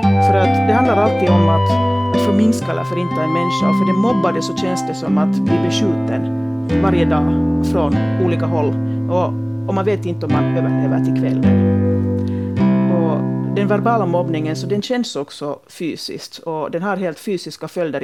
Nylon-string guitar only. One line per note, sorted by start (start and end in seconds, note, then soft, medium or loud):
0.02 1.23 G2 medium
0.02 0.42 G5 medium
0.44 0.84 C4 medium
0.44 0.83 F5 medium
0.85 1.22 C4 soft
0.85 1.23 E4 soft
0.85 1.05 E5 medium
1.06 1.27 C5 medium
1.27 2.57 G2 medium
1.27 1.68 D5 medium
1.69 2.13 B3 soft
1.69 2.12 E5 medium
2.14 2.57 B3 soft
2.14 2.57 F4 medium
2.14 2.59 D5 medium
2.61 5.47 C3 medium
2.61 5.02 C5 medium
3.11 3.89 C4 soft
3.60 4.38 G3 soft
4.09 4.87 E4 soft
4.57 5.34 C4 soft
5.07 5.51 G3 soft
5.46 6.69 A2 medium
5.46 6.70 C4 medium
5.46 6.71 E4 medium
6.69 7.91 E2 medium
6.69 7.92 D4 medium
6.73 7.93 E4 medium
7.92 10.29 A2 medium
7.92 10.29 C4 medium
7.92 10.30 E4 soft
10.29 11.42 C3 medium
10.29 11.43 C4 medium
10.33 11.44 E4 medium
11.43 12.56 G2 medium
11.43 12.57 B3 medium
11.43 12.58 F4 medium
12.57 14.80 C3 medium
12.57 14.80 G3 medium
12.57 14.80 E4 medium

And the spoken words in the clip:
För att det handlar alltid om att, att förminska eller förinta en människa. Och för den mobbade så känns det som att bli beskjuten varje dag från olika håll. Och och man vet inte om man överlever till kvällen. Och den verbala mobbningen så den känns också fysiskt och den har helt fysiska följder